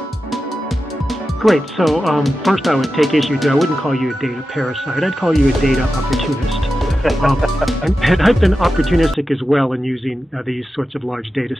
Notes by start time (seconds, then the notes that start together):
Already playing: riser
0.13 kick, closed hi-hat
0.23 A3 C#4 D4 F#4 C#5
0.32 B5, snare, closed hi-hat
0.42 A3 C#4 D4 F#4 B4
0.52 B5, closed hi-hat
0.62 A3 C#4 D4 F#4 C#5
0.71 A3 F#4, kick, snare, closed hi-hat
0.90 A3 C#4 D4 F#4 C#5, closed hi-hat
1.00 B5, kick
1.10 B5, snare, closed hi-hat
1.20 A3 C#4 D4 F#4 D5
1.29 D6, kick, closed hi-hat
1.39 E6
1.48 A3 C#4 D4 F#4 C#5, snare, closed hi-hat
1.68 closed hi-hat
1.78 A3 C#4 D4 F#4 C#5
1.87 kick, snare, closed hi-hat
1.97 A3 C#4 D4 F#4 B4
2.06 closed hi-hat
2.17 A3 C#4 D4 F#4 C#5
2.26 kick, snare, closed hi-hat
2.45 B3 D4 E4 G4 D5, snare, closed hi-hat
2.55 F#6, kick
2.65 F#6, snare, closed hi-hat
2.75 B3 D4 E4 G4 E5
2.84 E6, kick, snare, closed hi-hat
2.94 B5
3.03 B3 D4 E4 G4 D5, snare, closed hi-hat
3.23 B3 D4 E4 G4 D5, kick, snare, closed hi-hat
3.33 F#6
3.42 F#6, snare, closed hi-hat
3.52 B3 D4 E4 G4 E5
3.61 E6, snare, closed hi-hat
3.71 B5
4.10 F#6
4.49 F#6
4.58 F#6
4.68 F#6
4.77 F#6
4.88 F#6
4.97 F#6
5.07 F#6
5.16 F#6
5.26 F#6
5.36 D1 A3 C#4 D4 F#4 C#5, kick, closed hi-hat, crash, downlifter
5.55 D1 A3 C#4 D4 F#4 C#5, snare, closed hi-hat
5.65 F#6
5.74 F#6, closed hi-hat
5.84 D1 A3 C#4 D4 F#4 D5
5.94 E6, open hi-hat
6.04 B5
6.13 D1 A3 C#4 D4 F#4 C#5 B5, snare, closed hi-hat
6.23 snare
6.32 closed hi-hat
6.42 D1 A3 C#4 D4 F#4 C#5
6.52 B5, closed hi-hat
6.62 D1 A3 C#4 D4 F#4 B4
6.71 B5, closed hi-hat
6.81 D1 A3 C#4 D4 F#4 C#5, snare
6.90 D1 C#4 D4 F#4 C#5, kick, closed hi-hat
7.10 D1 A3 C#4 D4 F#4 C#5, snare, closed hi-hat
7.20 B5
7.29 B5, closed hi-hat
7.39 D1 A3 C#4 D4 F#4 D5
7.48 D6, open hi-hat
7.58 E6
7.68 D1 A3 C#4 D4 F#4 C#5, snare, closed hi-hat
7.87 kick, closed hi-hat
7.97 D1 A3 C#4 D4 F#4 C#5
8.07 closed hi-hat
8.16 D1 A3 C#4 D4 F#4 B4, kick
8.26 closed hi-hat
8.36 D2 A3 C#4 D4 F#4 C#5
8.45 E1 B3 D4 E4 G4 D5, kick, closed hi-hat
8.64 E1 B3 D4 E4 G4 D5, snare, closed hi-hat
8.75 F#6
8.84 F#6, closed hi-hat
8.94 E1 B3 D4 E4 G4 E5
9.03 E6, open hi-hat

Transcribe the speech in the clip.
Great. So um, first, I would take issue there. I wouldn't call you a data parasite. I'd call you a data opportunist. Um, and, and, I've been opportunistic as well in using uh, these sorts of large data